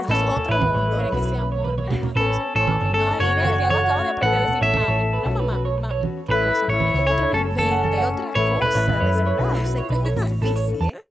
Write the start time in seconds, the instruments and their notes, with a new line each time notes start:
0.09 picked electric bass A1, nylon-string guitar E3 B3 C#4 A4, clean electric guitar A4 B4, muted conga
0.13 trumpet C#4
0.23 clean electric guitar B4
0.36 nylon-string guitar B3 C#4 A4, muted conga, low conga
0.49 picked electric bass A1, trumpet E4, clean electric guitar B4 C#5
0.60 clean electric guitar B4, high conga, low conga
0.75 picked electric bass A1, clean electric guitar C#5
0.86 nylon-string guitar B3 C#4 A4
1.00 clean electric guitar C#5
1.12 picked electric bass B1, nylon-string guitar F#3 B3 C#4 F#4, clean electric guitar B4, muted conga
1.25 clean electric guitar B4
1.39 nylon-string guitar B3 C#4, clean electric guitar B4
1.52 clean electric guitar C#5
1.64 clean electric guitar B4, high conga
1.78 clean electric guitar C#5, high conga
1.91 nylon-string guitar B3 C#4 F#4, low conga
2.03 low conga
2.15 picked electric bass A1, nylon-string guitar E3 B3 C#4 A4, trumpet C#4, clean electric guitar A4 B4, muted conga
2.30 clean electric guitar B4
2.42 nylon-string guitar B3 C#4, muted nylon-string guitar stroke
2.55 picked electric bass A1, trumpet C#4, clean electric guitar A4 C#5
2.67 clean electric guitar B4, high conga
2.81 picked electric bass G1, clean electric guitar C#5
2.93 nylon-string guitar B3 C#4 A4, trumpet C#4, clean electric guitar A4
3.07 muted clean electric guitar stroke
3.18 picked electric bass F#1, nylon-string guitar F#3 A3 C#4 G#4, trumpet F#4, clean electric guitar A4 C#5, muted conga
3.45 nylon-string guitar A3 C#4 G#4, clean electric guitar A4, high conga
3.58 clean electric guitar F#5
3.70 clean electric guitar A4 C#5, high conga
3.75 trumpet F#4
3.84 clean electric guitar F#5
3.96 nylon-string guitar A3 C#4 G#4, muted conga
4.22 picked electric bass A1, nylon-string guitar E3 B3 C#4 A4, trumpet A4, clean electric guitar B4 F#5, muted conga
4.36 clean electric guitar B4
4.48 nylon-string guitar B3 C#4 A4, muted conga, low conga
4.61 picked electric bass A1, clean electric guitar C#5 E5
4.66 trumpet A4
4.74 clean electric guitar A4, high conga, low conga
4.87 picked electric bass A1, clean electric guitar C#5
4.99 nylon-string guitar B3 C#4 A4
5.13 clean electric guitar B4
5.26 picked electric bass B1, nylon-string guitar F#3 B3 C#4 F#4, muted clean electric guitar stroke, muted conga
5.39 clean electric guitar B4
5.51 nylon-string guitar B3 C#4 F#4, clean electric guitar B4
5.65 clean electric guitar C#5
5.78 muted clean electric guitar stroke
5.91 clean electric guitar C#5
6.03 nylon-string guitar B3 C#4 F#4, muted conga, high conga
6.28 picked electric bass A1, nylon-string guitar E3 B3 C#4 A4, trumpet E4, clean electric guitar B4, muted conga
6.42 clean electric guitar B4
6.55 nylon-string guitar B3 C#4 A4
6.68 picked electric bass A1, trumpet E4, clean electric guitar C#5
6.80 clean electric guitar B4, high conga
6.94 picked electric bass C#2, clean electric guitar C#5
7.06 nylon-string guitar B3 C#4 A4, trumpet E4, clean electric guitar C#5
7.20 clean electric guitar C#5
7.32 picked electric bass F#1, nylon-string guitar F#3 A3 C#4 G#4, trumpet C#4, clean electric guitar A4, muted clean electric guitar stroke, muted conga
7.45 clean electric guitar A4
7.57 nylon-string guitar A3 C#4 G#4, trumpet C#4, clean electric guitar A4, high conga
7.71 clean electric guitar F#5
7.83 clean electric guitar A4, high conga
7.97 clean electric guitar F#5
8.09 nylon-string guitar A3 C#4 G#4, muted conga
8.35 picked electric bass A1, nylon-string guitar E3 B3 C#4 A4, trumpet E4, clean electric guitar B4 C#5, muted conga
8.49 clean electric guitar B4
8.62 nylon-string guitar B3 C#4 A4, trumpet E4, clean electric guitar B4, muted conga, low conga
8.74 picked electric bass A1, clean electric guitar C#5
8.86 clean electric guitar B4, high conga, low conga
9.00 picked electric bass F#2, clean electric guitar C#5
9.13 nylon-string guitar B3 C#4 A4
9.26 clean electric guitar C#5
9.38 picked electric bass B1, nylon-string guitar F#3 C#4 F#4, clean electric guitar B4, muted nylon-string guitar stroke, muted conga
9.52 clean electric guitar B4
9.64 nylon-string guitar B3 C#4 F#4, clean electric guitar B4
9.78 clean electric guitar C#5
9.90 picked electric bass B1, clean electric guitar B4
10.05 clean electric guitar C#5
10.16 picked electric bass A1, nylon-string guitar B3 C#4 F#4, muted conga, high conga
10.41 picked electric bass A1, nylon-string guitar E3 B3 C#4 A4, clean electric guitar A4, muted conga
10.56 clean electric guitar C#5
10.68 nylon-string guitar B3 C#4 A4, muted conga
10.80 picked electric bass E2, clean electric guitar A5